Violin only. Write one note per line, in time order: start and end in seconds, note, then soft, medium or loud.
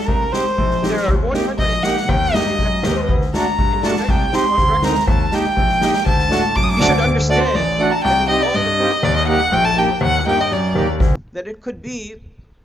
0.08 0.34 A#4 medium
0.32 1.08 C5 medium
1.59 1.85 D#5 medium
1.83 2.11 F#5 medium
2.10 2.35 G5 loud
2.34 3.08 D#5 loud
3.34 3.87 A#5 medium
3.86 4.11 A5 medium
4.10 4.36 G5 medium
4.35 4.85 C6 loud
4.84 5.08 A#5 medium
5.08 5.36 A5 medium
5.34 6.06 G5 loud
6.06 6.57 A5 loud
6.56 6.65 D6 medium
6.63 6.71 D#6 medium
6.69 7.05 D6 loud
7.30 7.41 D5 medium
7.42 7.57 C5 loud
7.55 7.82 D5 loud
7.81 7.91 F#5 medium
7.90 8.03 A5 loud
7.90 7.93 A#5 medium
8.04 8.27 G5 loud
8.30 8.44 D#5 medium
8.42 8.56 D5 loud
8.55 9.05 D#5 loud
9.04 9.16 D5 loud
9.16 9.27 D#5 medium
9.27 9.55 F#5 loud
9.53 9.66 G5 loud
9.65 9.80 A5 loud
9.78 10.02 G5 medium
10.03 10.25 F#5 loud
10.28 10.42 G5 medium
10.40 10.54 D#5 medium
10.52 10.89 D5 medium